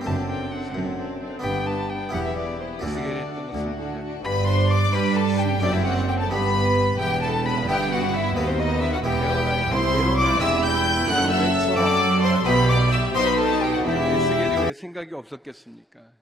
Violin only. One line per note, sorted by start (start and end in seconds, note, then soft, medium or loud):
0.06 0.14 A5 medium
0.29 0.53 G5 medium
0.51 0.75 F#5 medium
1.43 1.68 G5 medium
1.67 1.91 A5 medium
1.90 2.13 G5 medium
2.14 2.18 F#5 medium
2.26 2.36 E5 medium
2.37 2.60 D5 medium
2.60 2.65 C5 medium
2.73 2.84 B4 medium
2.83 3.54 D5 medium
4.25 4.33 B5 medium
4.48 4.72 C6 medium
4.71 4.95 D6 medium
4.94 5.18 B5 medium
5.17 5.41 A5 medium
5.40 5.61 G5 medium
5.62 5.74 D5 medium
5.73 5.84 E5 medium
5.84 5.92 F#5 medium
6.08 6.19 G5 medium
6.19 6.31 A5 medium
6.31 6.98 B5 medium
6.99 7.22 G5 medium
7.22 7.48 A5 medium
7.46 7.68 B5 medium
7.69 7.93 G5 loud
7.92 8.15 F#5 medium
8.14 8.36 E5 medium
8.37 8.49 B4 medium
8.47 8.61 C5 medium
8.59 8.81 D#5 medium
8.81 8.92 E5 medium
8.93 8.97 F#5 medium
9.04 9.73 G5 loud
9.71 10.17 C6 loud
10.17 10.42 D6 medium
10.41 10.65 E6 loud
10.63 11.07 G6 loud
11.08 11.30 F#6 loud
11.31 11.78 E6 loud
11.77 12.22 D6 loud
12.22 12.45 C6 loud
12.46 12.70 B5 loud
12.69 12.92 D6 loud
12.92 13.00 E6 medium
13.15 13.26 C6 loud
13.27 13.40 B5 medium
13.38 13.63 A5 medium
13.62 13.73 G5 medium
13.74 13.79 F#5 medium
13.85 14.70 E5 loud